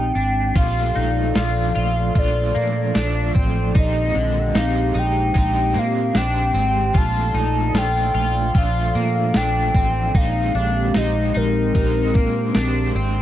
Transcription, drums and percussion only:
0.16 closed hi-hat soft
0.56 kick loud
0.56 crash loud
0.56 ride medium
0.96 ride soft
1.36 snare loud
1.36 ride medium
1.36 tambourine medium
1.76 ride soft
2.15 kick medium
2.15 ride medium
2.56 ride soft
2.95 snare loud
2.95 ride medium
2.95 tambourine medium
3.35 kick medium
3.35 ride soft
3.75 kick loud
3.75 ride medium
4.15 ride soft
4.55 snare loud
4.55 ride medium
4.55 tambourine medium
4.95 ride soft
5.35 kick medium
5.35 ride medium
5.76 ride soft
6.15 snare loud
6.15 ride soft
6.15 tambourine medium
6.56 ride soft
6.95 kick loud
6.95 ride medium
7.35 ride soft
7.75 snare loud
7.75 ride medium
7.75 tambourine medium
8.15 ride soft
8.55 kick medium
8.55 ride medium
8.95 ride soft
9.34 snare loud
9.34 ride medium
9.34 tambourine medium
9.75 kick medium
9.75 ride soft
10.15 kick loud
10.15 ride medium
10.55 ride soft
10.94 snare loud
10.94 ride medium
10.94 tambourine medium
11.35 ride soft
11.75 kick medium
11.75 ride medium
12.15 kick medium
12.15 ride soft
12.55 snare loud
12.55 ride medium
12.55 tambourine medium
12.96 ride soft

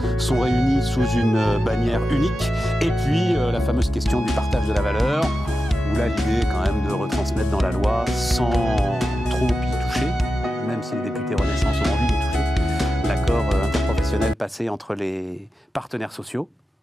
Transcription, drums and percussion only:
3.82 kick medium
3.82 closed hi-hat medium
4.05 kick medium
4.05 closed hi-hat medium
4.29 snare medium
4.29 clap medium
4.29 closed hi-hat medium
4.53 kick medium
4.53 closed hi-hat medium
4.65 closed hi-hat soft
4.76 kick medium
4.76 closed hi-hat medium
5.00 kick medium
5.00 closed hi-hat medium
5.23 snare loud
5.23 clap medium
5.23 closed hi-hat medium
5.48 open hi-hat medium
5.71 kick medium
5.71 closed hi-hat medium
5.95 closed hi-hat medium
6.18 snare medium
6.18 clap medium
6.18 closed hi-hat medium
6.42 kick medium
6.42 closed hi-hat medium
6.55 closed hi-hat soft
6.66 kick medium
6.66 closed hi-hat medium
6.89 closed hi-hat medium
7.12 snare loud
7.12 clap medium
7.12 closed hi-hat medium
7.37 open hi-hat medium
7.60 kick loud
7.60 closed hi-hat medium
7.72 closed hi-hat medium
7.84 kick medium
7.84 closed hi-hat medium
8.07 snare loud
8.07 clap medium
8.07 closed hi-hat medium
8.31 kick medium
8.31 closed hi-hat medium
8.55 kick medium
8.55 closed hi-hat medium
8.78 kick medium
8.78 closed hi-hat medium
9.02 snare loud
9.02 clap medium
9.02 closed hi-hat medium
9.26 open hi-hat medium
9.49 kick loud
9.49 closed hi-hat medium
9.72 closed hi-hat medium
9.96 snare loud
9.96 clap medium
9.96 closed hi-hat medium
10.20 kick medium
10.20 closed hi-hat medium
11.38 kick loud
11.38 crash loud
11.62 kick medium
11.62 closed hi-hat medium
11.73 closed hi-hat medium
11.85 snare loud
11.85 clap medium
12.09 kick medium
12.09 closed hi-hat medium
12.22 closed hi-hat soft
12.33 closed hi-hat medium
12.46 closed hi-hat soft
12.57 kick medium
12.57 closed hi-hat medium
12.69 closed hi-hat medium
12.80 snare loud
12.80 clap loud
13.04 snare soft
13.04 closed hi-hat medium
13.17 closed hi-hat soft
13.28 kick loud
13.28 closed hi-hat loud
13.39 closed hi-hat soft
13.51 kick medium
13.51 closed hi-hat medium
13.63 closed hi-hat medium
13.74 snare loud
13.74 clap medium
13.86 closed hi-hat soft
13.98 kick loud
13.98 closed hi-hat medium
14.10 closed hi-hat soft
14.22 closed hi-hat loud

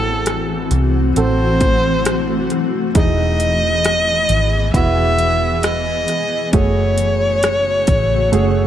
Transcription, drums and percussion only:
0.26 cross-stick medium
0.26 closed hi-hat medium
0.71 closed hi-hat medium
1.16 closed hi-hat medium
1.61 kick medium
1.61 closed hi-hat medium
2.05 cross-stick medium
2.05 closed hi-hat medium
2.50 cross-stick soft
2.50 closed hi-hat soft
2.95 kick loud
2.95 closed hi-hat medium
3.40 closed hi-hat medium
3.85 cross-stick medium
3.85 closed hi-hat medium
4.29 closed hi-hat medium
4.74 kick medium
4.74 closed hi-hat medium
5.18 closed hi-hat medium
5.63 cross-stick medium
5.63 closed hi-hat medium
6.08 cross-stick soft
6.08 closed hi-hat medium
6.53 kick medium
6.53 closed hi-hat medium
6.98 closed hi-hat medium
7.43 cross-stick loud
7.43 closed hi-hat medium
7.87 kick medium
7.87 closed hi-hat medium
8.33 closed hi-hat medium

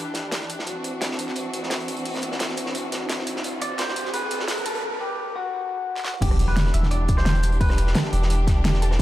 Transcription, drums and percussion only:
0.14 snare medium
0.14 closed hi-hat medium
0.32 snare loud
0.32 closed hi-hat medium
0.41 snare soft
0.50 closed hi-hat medium
0.59 snare medium
0.67 closed hi-hat medium
0.84 closed hi-hat medium
1.01 snare loud
1.01 closed hi-hat medium
1.11 snare soft
1.19 closed hi-hat medium
1.28 snare soft
1.36 closed hi-hat medium
1.54 closed hi-hat medium
1.63 snare soft
1.70 snare loud
1.70 closed hi-hat medium
1.80 closed hi-hat soft
1.88 closed hi-hat medium
1.97 closed hi-hat soft
2.06 closed hi-hat medium
2.06 open hi-hat medium
2.15 snare soft
2.22 closed hi-hat medium
2.32 snare medium
2.39 snare loud
2.39 closed hi-hat medium
2.49 snare soft
2.57 closed hi-hat medium
2.66 snare soft
2.75 closed hi-hat medium
2.92 snare medium
2.92 closed hi-hat medium
3.09 snare loud
3.09 closed hi-hat medium
3.19 snare soft
3.27 closed hi-hat medium
3.36 snare medium
3.44 closed hi-hat loud
3.44 closed hi-hat medium
3.61 closed hi-hat medium
3.78 snare loud
3.78 closed hi-hat medium
3.88 snare medium
3.96 closed hi-hat medium
4.05 snare soft
4.14 closed hi-hat loud
4.14 closed hi-hat medium
4.31 closed hi-hat medium
4.40 snare soft
4.48 snare loud
4.48 closed hi-hat medium
4.48 closed hi-hat loud
4.58 closed hi-hat soft
4.66 closed hi-hat loud
4.66 closed hi-hat medium
4.75 closed hi-hat soft
5.96 snare soft
6.05 snare medium
6.14 mid tom medium
6.22 kick loud
6.22 closed hi-hat medium
6.22 crash loud
6.31 cross-stick soft
6.39 closed hi-hat medium
6.57 snare loud
6.57 closed hi-hat medium
6.57 closed hi-hat loud
6.66 snare soft
6.74 closed hi-hat medium
6.74 closed hi-hat loud
6.83 snare soft
6.91 closed hi-hat medium
7.08 kick loud
7.08 closed hi-hat medium
7.18 cross-stick soft
7.18 snare soft
7.25 snare loud
7.25 closed hi-hat medium
7.35 closed hi-hat soft
7.43 closed hi-hat medium
7.52 closed hi-hat soft
7.61 kick loud
7.61 closed hi-hat medium
7.61 open hi-hat medium
7.70 cross-stick soft
7.70 snare soft
7.78 closed hi-hat medium
7.87 snare soft
7.94 snare loud
7.94 closed hi-hat medium
8.04 snare soft
8.13 closed hi-hat medium
8.13 open hi-hat medium
8.22 snare medium
8.30 closed hi-hat medium
8.47 kick loud
8.47 snare medium
8.47 closed hi-hat medium
8.64 snare loud
8.64 closed hi-hat medium
8.74 snare soft
8.82 closed hi-hat medium
8.82 closed hi-hat loud
8.91 cross-stick soft
8.91 snare medium

